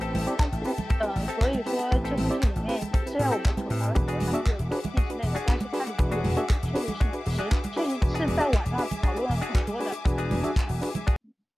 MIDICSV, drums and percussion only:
0, 0, Header, 1, 2, 480
1, 0, Start_track
1, 0, Tempo, 508475
1, 1815, Time_signature, 4, 2, 24, 8
1, 10538, End_track
2, 0, Start_track
2, 0, Title_t, "Drums"
2, 9, Note_on_c, 9, 42, 49
2, 103, Note_off_c, 9, 42, 0
2, 140, Note_on_c, 9, 63, 84
2, 141, Note_on_c, 9, 46, 115
2, 235, Note_off_c, 9, 63, 0
2, 236, Note_off_c, 9, 46, 0
2, 252, Note_on_c, 9, 42, 53
2, 347, Note_off_c, 9, 42, 0
2, 368, Note_on_c, 9, 42, 70
2, 372, Note_on_c, 9, 36, 120
2, 376, Note_on_c, 9, 39, 111
2, 462, Note_off_c, 9, 42, 0
2, 466, Note_off_c, 9, 36, 0
2, 470, Note_off_c, 9, 39, 0
2, 497, Note_on_c, 9, 42, 58
2, 591, Note_off_c, 9, 42, 0
2, 608, Note_on_c, 9, 46, 99
2, 618, Note_on_c, 9, 60, 57
2, 703, Note_off_c, 9, 46, 0
2, 713, Note_off_c, 9, 60, 0
2, 732, Note_on_c, 9, 42, 50
2, 737, Note_on_c, 9, 63, 67
2, 739, Note_on_c, 9, 64, 94
2, 826, Note_off_c, 9, 42, 0
2, 832, Note_off_c, 9, 63, 0
2, 833, Note_off_c, 9, 64, 0
2, 848, Note_on_c, 9, 42, 71
2, 854, Note_on_c, 9, 36, 111
2, 943, Note_off_c, 9, 42, 0
2, 948, Note_off_c, 9, 36, 0
2, 971, Note_on_c, 9, 42, 54
2, 983, Note_on_c, 9, 60, 47
2, 1065, Note_off_c, 9, 42, 0
2, 1078, Note_off_c, 9, 60, 0
2, 1094, Note_on_c, 9, 46, 105
2, 1188, Note_off_c, 9, 46, 0
2, 1216, Note_on_c, 9, 42, 52
2, 1310, Note_off_c, 9, 42, 0
2, 1333, Note_on_c, 9, 36, 121
2, 1339, Note_on_c, 9, 39, 121
2, 1342, Note_on_c, 9, 42, 75
2, 1427, Note_off_c, 9, 36, 0
2, 1434, Note_off_c, 9, 39, 0
2, 1436, Note_off_c, 9, 42, 0
2, 1445, Note_on_c, 9, 42, 49
2, 1460, Note_on_c, 9, 63, 94
2, 1540, Note_off_c, 9, 42, 0
2, 1554, Note_off_c, 9, 63, 0
2, 1571, Note_on_c, 9, 46, 117
2, 1665, Note_off_c, 9, 46, 0
2, 1690, Note_on_c, 9, 42, 49
2, 1692, Note_on_c, 9, 60, 59
2, 1785, Note_off_c, 9, 42, 0
2, 1787, Note_off_c, 9, 60, 0
2, 1814, Note_on_c, 9, 36, 107
2, 1816, Note_on_c, 9, 42, 72
2, 1909, Note_off_c, 9, 36, 0
2, 1910, Note_off_c, 9, 42, 0
2, 1935, Note_on_c, 9, 42, 52
2, 2029, Note_off_c, 9, 42, 0
2, 2054, Note_on_c, 9, 63, 96
2, 2059, Note_on_c, 9, 46, 115
2, 2149, Note_off_c, 9, 63, 0
2, 2154, Note_off_c, 9, 46, 0
2, 2174, Note_on_c, 9, 42, 51
2, 2268, Note_off_c, 9, 42, 0
2, 2290, Note_on_c, 9, 39, 104
2, 2291, Note_on_c, 9, 42, 69
2, 2298, Note_on_c, 9, 36, 108
2, 2384, Note_off_c, 9, 39, 0
2, 2385, Note_off_c, 9, 42, 0
2, 2392, Note_off_c, 9, 36, 0
2, 2415, Note_on_c, 9, 42, 54
2, 2509, Note_off_c, 9, 42, 0
2, 2538, Note_on_c, 9, 46, 109
2, 2540, Note_on_c, 9, 60, 53
2, 2632, Note_off_c, 9, 46, 0
2, 2635, Note_off_c, 9, 60, 0
2, 2654, Note_on_c, 9, 42, 58
2, 2662, Note_on_c, 9, 63, 68
2, 2666, Note_on_c, 9, 64, 83
2, 2749, Note_off_c, 9, 42, 0
2, 2756, Note_off_c, 9, 63, 0
2, 2760, Note_off_c, 9, 64, 0
2, 2775, Note_on_c, 9, 36, 106
2, 2777, Note_on_c, 9, 42, 69
2, 2870, Note_off_c, 9, 36, 0
2, 2871, Note_off_c, 9, 42, 0
2, 2897, Note_on_c, 9, 42, 56
2, 2991, Note_off_c, 9, 42, 0
2, 3014, Note_on_c, 9, 46, 102
2, 3016, Note_on_c, 9, 60, 51
2, 3108, Note_off_c, 9, 46, 0
2, 3111, Note_off_c, 9, 60, 0
2, 3130, Note_on_c, 9, 42, 53
2, 3225, Note_off_c, 9, 42, 0
2, 3257, Note_on_c, 9, 42, 76
2, 3260, Note_on_c, 9, 36, 107
2, 3260, Note_on_c, 9, 39, 103
2, 3351, Note_off_c, 9, 42, 0
2, 3354, Note_off_c, 9, 36, 0
2, 3354, Note_off_c, 9, 39, 0
2, 3373, Note_on_c, 9, 63, 91
2, 3376, Note_on_c, 9, 42, 51
2, 3467, Note_off_c, 9, 63, 0
2, 3471, Note_off_c, 9, 42, 0
2, 3495, Note_on_c, 9, 46, 108
2, 3589, Note_off_c, 9, 46, 0
2, 3618, Note_on_c, 9, 42, 54
2, 3712, Note_off_c, 9, 42, 0
2, 3733, Note_on_c, 9, 42, 68
2, 3741, Note_on_c, 9, 36, 103
2, 3827, Note_off_c, 9, 42, 0
2, 3835, Note_off_c, 9, 36, 0
2, 3855, Note_on_c, 9, 42, 55
2, 3949, Note_off_c, 9, 42, 0
2, 3967, Note_on_c, 9, 46, 108
2, 3978, Note_on_c, 9, 63, 82
2, 4062, Note_off_c, 9, 46, 0
2, 4072, Note_off_c, 9, 63, 0
2, 4096, Note_on_c, 9, 42, 50
2, 4191, Note_off_c, 9, 42, 0
2, 4213, Note_on_c, 9, 39, 104
2, 4214, Note_on_c, 9, 36, 106
2, 4214, Note_on_c, 9, 42, 68
2, 4307, Note_off_c, 9, 39, 0
2, 4308, Note_off_c, 9, 36, 0
2, 4308, Note_off_c, 9, 42, 0
2, 4335, Note_on_c, 9, 42, 55
2, 4429, Note_off_c, 9, 42, 0
2, 4451, Note_on_c, 9, 60, 57
2, 4455, Note_on_c, 9, 46, 91
2, 4546, Note_off_c, 9, 60, 0
2, 4549, Note_off_c, 9, 46, 0
2, 4568, Note_on_c, 9, 42, 53
2, 4575, Note_on_c, 9, 64, 85
2, 4578, Note_on_c, 9, 63, 67
2, 4663, Note_off_c, 9, 42, 0
2, 4670, Note_off_c, 9, 64, 0
2, 4672, Note_off_c, 9, 63, 0
2, 4696, Note_on_c, 9, 36, 112
2, 4697, Note_on_c, 9, 42, 68
2, 4790, Note_off_c, 9, 36, 0
2, 4792, Note_off_c, 9, 42, 0
2, 4813, Note_on_c, 9, 42, 50
2, 4816, Note_on_c, 9, 60, 45
2, 4908, Note_off_c, 9, 42, 0
2, 4910, Note_off_c, 9, 60, 0
2, 4933, Note_on_c, 9, 46, 99
2, 5028, Note_off_c, 9, 46, 0
2, 5060, Note_on_c, 9, 42, 53
2, 5155, Note_off_c, 9, 42, 0
2, 5169, Note_on_c, 9, 42, 74
2, 5175, Note_on_c, 9, 36, 106
2, 5176, Note_on_c, 9, 39, 110
2, 5263, Note_off_c, 9, 42, 0
2, 5269, Note_off_c, 9, 36, 0
2, 5270, Note_off_c, 9, 39, 0
2, 5290, Note_on_c, 9, 42, 51
2, 5293, Note_on_c, 9, 63, 86
2, 5384, Note_off_c, 9, 42, 0
2, 5388, Note_off_c, 9, 63, 0
2, 5415, Note_on_c, 9, 46, 103
2, 5509, Note_off_c, 9, 46, 0
2, 5539, Note_on_c, 9, 42, 51
2, 5539, Note_on_c, 9, 60, 61
2, 5634, Note_off_c, 9, 42, 0
2, 5634, Note_off_c, 9, 60, 0
2, 5651, Note_on_c, 9, 42, 70
2, 5656, Note_on_c, 9, 36, 102
2, 5745, Note_off_c, 9, 42, 0
2, 5750, Note_off_c, 9, 36, 0
2, 5774, Note_on_c, 9, 42, 55
2, 5868, Note_off_c, 9, 42, 0
2, 5893, Note_on_c, 9, 63, 84
2, 5896, Note_on_c, 9, 46, 102
2, 5988, Note_off_c, 9, 63, 0
2, 5990, Note_off_c, 9, 46, 0
2, 6012, Note_on_c, 9, 42, 53
2, 6106, Note_off_c, 9, 42, 0
2, 6129, Note_on_c, 9, 39, 104
2, 6135, Note_on_c, 9, 36, 98
2, 6143, Note_on_c, 9, 42, 67
2, 6223, Note_off_c, 9, 39, 0
2, 6230, Note_off_c, 9, 36, 0
2, 6237, Note_off_c, 9, 42, 0
2, 6257, Note_on_c, 9, 42, 56
2, 6351, Note_off_c, 9, 42, 0
2, 6376, Note_on_c, 9, 46, 92
2, 6384, Note_on_c, 9, 60, 62
2, 6470, Note_off_c, 9, 46, 0
2, 6479, Note_off_c, 9, 60, 0
2, 6494, Note_on_c, 9, 64, 82
2, 6495, Note_on_c, 9, 42, 51
2, 6497, Note_on_c, 9, 63, 60
2, 6588, Note_off_c, 9, 64, 0
2, 6589, Note_off_c, 9, 42, 0
2, 6591, Note_off_c, 9, 63, 0
2, 6614, Note_on_c, 9, 42, 79
2, 6618, Note_on_c, 9, 36, 113
2, 6708, Note_off_c, 9, 42, 0
2, 6712, Note_off_c, 9, 36, 0
2, 6733, Note_on_c, 9, 42, 49
2, 6828, Note_off_c, 9, 42, 0
2, 6851, Note_on_c, 9, 46, 97
2, 6858, Note_on_c, 9, 60, 50
2, 6946, Note_off_c, 9, 46, 0
2, 6953, Note_off_c, 9, 60, 0
2, 6971, Note_on_c, 9, 42, 54
2, 7065, Note_off_c, 9, 42, 0
2, 7092, Note_on_c, 9, 42, 72
2, 7095, Note_on_c, 9, 36, 99
2, 7096, Note_on_c, 9, 39, 101
2, 7187, Note_off_c, 9, 42, 0
2, 7190, Note_off_c, 9, 36, 0
2, 7191, Note_off_c, 9, 39, 0
2, 7210, Note_on_c, 9, 42, 59
2, 7219, Note_on_c, 9, 63, 79
2, 7304, Note_off_c, 9, 42, 0
2, 7313, Note_off_c, 9, 63, 0
2, 7337, Note_on_c, 9, 46, 92
2, 7431, Note_off_c, 9, 46, 0
2, 7455, Note_on_c, 9, 42, 52
2, 7550, Note_off_c, 9, 42, 0
2, 7572, Note_on_c, 9, 36, 108
2, 7573, Note_on_c, 9, 42, 74
2, 7667, Note_off_c, 9, 36, 0
2, 7668, Note_off_c, 9, 42, 0
2, 7694, Note_on_c, 9, 42, 51
2, 7789, Note_off_c, 9, 42, 0
2, 7814, Note_on_c, 9, 46, 104
2, 7815, Note_on_c, 9, 63, 81
2, 7909, Note_off_c, 9, 46, 0
2, 7910, Note_off_c, 9, 63, 0
2, 7939, Note_on_c, 9, 42, 53
2, 8033, Note_off_c, 9, 42, 0
2, 8053, Note_on_c, 9, 42, 73
2, 8054, Note_on_c, 9, 36, 112
2, 8059, Note_on_c, 9, 39, 117
2, 8147, Note_off_c, 9, 42, 0
2, 8148, Note_off_c, 9, 36, 0
2, 8154, Note_off_c, 9, 39, 0
2, 8172, Note_on_c, 9, 42, 58
2, 8266, Note_off_c, 9, 42, 0
2, 8290, Note_on_c, 9, 46, 106
2, 8299, Note_on_c, 9, 60, 71
2, 8384, Note_off_c, 9, 46, 0
2, 8393, Note_off_c, 9, 60, 0
2, 8414, Note_on_c, 9, 64, 88
2, 8415, Note_on_c, 9, 42, 53
2, 8416, Note_on_c, 9, 63, 56
2, 8508, Note_off_c, 9, 64, 0
2, 8509, Note_off_c, 9, 42, 0
2, 8511, Note_off_c, 9, 63, 0
2, 8528, Note_on_c, 9, 36, 98
2, 8531, Note_on_c, 9, 42, 73
2, 8623, Note_off_c, 9, 36, 0
2, 8626, Note_off_c, 9, 42, 0
2, 8651, Note_on_c, 9, 42, 54
2, 8660, Note_on_c, 9, 60, 49
2, 8746, Note_off_c, 9, 42, 0
2, 8755, Note_off_c, 9, 60, 0
2, 8788, Note_on_c, 9, 46, 100
2, 8882, Note_off_c, 9, 46, 0
2, 8895, Note_on_c, 9, 42, 51
2, 8989, Note_off_c, 9, 42, 0
2, 9013, Note_on_c, 9, 36, 113
2, 9013, Note_on_c, 9, 42, 77
2, 9020, Note_on_c, 9, 39, 117
2, 9107, Note_off_c, 9, 36, 0
2, 9107, Note_off_c, 9, 42, 0
2, 9115, Note_off_c, 9, 39, 0
2, 9129, Note_on_c, 9, 42, 59
2, 9133, Note_on_c, 9, 63, 77
2, 9224, Note_off_c, 9, 42, 0
2, 9227, Note_off_c, 9, 63, 0
2, 9256, Note_on_c, 9, 46, 110
2, 9350, Note_off_c, 9, 46, 0
2, 9367, Note_on_c, 9, 60, 62
2, 9377, Note_on_c, 9, 42, 58
2, 9461, Note_off_c, 9, 60, 0
2, 9471, Note_off_c, 9, 42, 0
2, 9492, Note_on_c, 9, 36, 109
2, 9503, Note_on_c, 9, 42, 69
2, 9587, Note_off_c, 9, 36, 0
2, 9598, Note_off_c, 9, 42, 0
2, 9613, Note_on_c, 9, 42, 57
2, 9707, Note_off_c, 9, 42, 0
2, 9732, Note_on_c, 9, 46, 91
2, 9734, Note_on_c, 9, 63, 93
2, 9827, Note_off_c, 9, 46, 0
2, 9828, Note_off_c, 9, 63, 0
2, 9853, Note_on_c, 9, 64, 73
2, 9858, Note_on_c, 9, 42, 58
2, 9947, Note_off_c, 9, 64, 0
2, 9952, Note_off_c, 9, 42, 0
2, 9971, Note_on_c, 9, 36, 106
2, 9975, Note_on_c, 9, 42, 78
2, 9983, Note_on_c, 9, 39, 123
2, 10066, Note_off_c, 9, 36, 0
2, 10069, Note_off_c, 9, 42, 0
2, 10077, Note_off_c, 9, 39, 0
2, 10091, Note_on_c, 9, 46, 64
2, 10186, Note_off_c, 9, 46, 0
2, 10209, Note_on_c, 9, 46, 91
2, 10222, Note_on_c, 9, 60, 68
2, 10303, Note_off_c, 9, 46, 0
2, 10317, Note_off_c, 9, 60, 0
2, 10336, Note_on_c, 9, 42, 57
2, 10337, Note_on_c, 9, 64, 83
2, 10345, Note_on_c, 9, 63, 63
2, 10431, Note_off_c, 9, 42, 0
2, 10431, Note_off_c, 9, 64, 0
2, 10439, Note_off_c, 9, 63, 0
2, 10454, Note_on_c, 9, 42, 77
2, 10457, Note_on_c, 9, 36, 114
2, 10538, Note_off_c, 9, 36, 0
2, 10538, Note_off_c, 9, 42, 0
2, 10538, End_track
0, 0, End_of_file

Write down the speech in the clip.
它这呃，所以说这部剧里面虽然我们吐槽了很多它没有逻辑之类的，但是它里面有些点确实是值，确实是在网上讨论很多的。嗯，